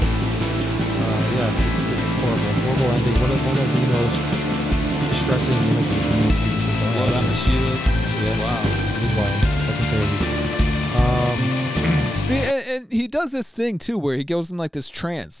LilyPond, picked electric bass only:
\new Staff \with { instrumentName = "Picked electric bass" } { \clef bass \time 4/4 \key a \minor \tempo 4 = 77 a,,8 a,,8 a,,8 a,,8 a,,8 a,,8 a,,8 cis,8 | d,8 d,8 d,8 d,8 d,8 d,8 d,8 d,8 | a,,4 a,,8 a,,8 a,,8 a,,8 g,,8 c,8 | d,8 d,8 d,8 d,8 d,8 c8 d,8 g,,8 | }